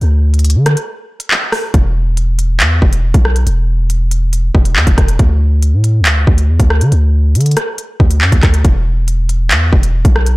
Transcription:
0.01 0.57 D2 loud
0.01 closed hi-hat medium
0.34 closed hi-hat soft
0.39 closed hi-hat medium
0.45 closed hi-hat medium
0.50 closed hi-hat medium
0.55 0.76 D3 loud
0.66 cross-stick loud
0.66 closed hi-hat medium
0.77 closed hi-hat medium
1.20 closed hi-hat medium
1.31 clap loud
1.52 cross-stick loud
1.52 open hi-hat medium
1.74 2.62 E1 loud
1.74 kick loud
1.74 closed hi-hat medium
2.17 closed hi-hat medium
2.39 closed hi-hat medium
2.60 2.81 E2 loud
2.60 clap loud
2.60 closed hi-hat medium
2.82 3.13 E1 loud
2.82 kick medium
2.93 closed hi-hat medium
3.14 3.45 B1 loud
3.14 kick medium
3.14 closed hi-hat medium
3.25 cross-stick medium
3.36 closed hi-hat medium
3.47 4.51 E1 loud
3.47 closed hi-hat medium
3.90 closed hi-hat medium
4.11 closed hi-hat medium
4.33 closed hi-hat medium
4.55 4.78 E1 loud
4.55 kick medium
4.65 closed hi-hat medium
4.76 4.86 E2 loud
4.76 clap loud
4.87 4.97 E1 loud
4.87 kick medium
4.87 closed hi-hat medium
4.98 5.18 E1 loud
4.98 kick loud
4.98 cross-stick medium
4.98 closed hi-hat medium
5.08 closed hi-hat medium
5.19 5.75 D2 loud
5.19 kick loud
5.19 closed hi-hat medium
5.62 closed hi-hat medium
5.73 6.02 A2 loud
5.84 closed hi-hat medium
6.00 6.26 D2 loud
6.05 clap loud
6.05 closed hi-hat medium
6.27 6.50 D2 loud
6.27 kick medium
6.38 closed hi-hat medium
6.49 6.59 E2 loud
6.60 6.83 D2 loud
6.60 kick loud
6.60 closed hi-hat medium
6.70 cross-stick loud
6.81 6.91 D3 loud
6.81 closed hi-hat medium
6.92 7.37 D2 loud
6.92 closed hi-hat medium
7.35 7.56 D3 loud
7.35 closed hi-hat medium
7.41 closed hi-hat medium
7.46 closed hi-hat medium
7.51 closed hi-hat soft
7.57 cross-stick loud
7.57 closed hi-hat medium
7.78 closed hi-hat medium
8.00 8.23 D2 loud
8.00 kick medium
8.11 closed hi-hat medium
8.21 8.32 F#2 loud
8.21 clap loud
8.32 8.42 D2 loud
8.32 kick medium
8.32 closed hi-hat medium
8.43 8.64 D2 loud
8.43 kick loud
8.43 cross-stick medium
8.43 clap medium
8.43 closed hi-hat medium
8.54 closed hi-hat medium
8.65 9.53 E1 loud
8.65 kick loud
8.65 closed hi-hat medium
9.08 closed hi-hat medium
9.29 closed hi-hat medium
9.51 9.71 E2 loud
9.51 clap loud
9.51 closed hi-hat medium
9.73 10.04 E1 loud
9.73 kick medium
9.83 closed hi-hat medium
10.05 10.36 B1 loud
10.05 kick medium
10.05 closed hi-hat medium
10.16 cross-stick loud
10.26 closed hi-hat medium

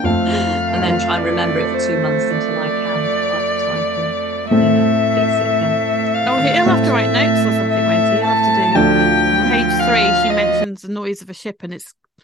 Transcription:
0.04 4.47 F2 soft
0.04 4.48 A3 soft
0.04 4.48 C4 soft
0.04 4.48 A4 soft
0.04 1.19 F5 medium
1.18 1.75 D5 medium
1.74 2.32 C5 medium
2.31 4.50 D5 medium
4.51 6.63 A2 soft
4.51 6.63 A3 soft
4.51 8.73 A3 soft
4.51 6.63 C4 soft
4.51 6.63 A4 soft
4.51 6.16 E5 medium
6.14 6.68 F5 medium
6.66 8.71 A2 medium
6.66 8.71 A3 soft
6.66 8.71 C4 soft
6.66 8.72 A4 soft
6.66 7.69 E5 medium
7.70 8.22 E5 medium
8.24 8.77 A5 medium
8.75 10.64 D2 soft
8.75 10.64 F3 soft
8.75 10.64 F3 medium
8.75 10.64 D4 soft
8.75 10.64 A4 soft
8.75 9.81 G5 medium
9.79 10.31 F5 medium
10.30 10.64 D#5 medium

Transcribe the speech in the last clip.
and then try and remember it for two months until I can like type and you know fix it again. Oh, he'll have to write notes or something, won't he? He'll have to do Mhm. page three. She mentions the noise of a ship, and it's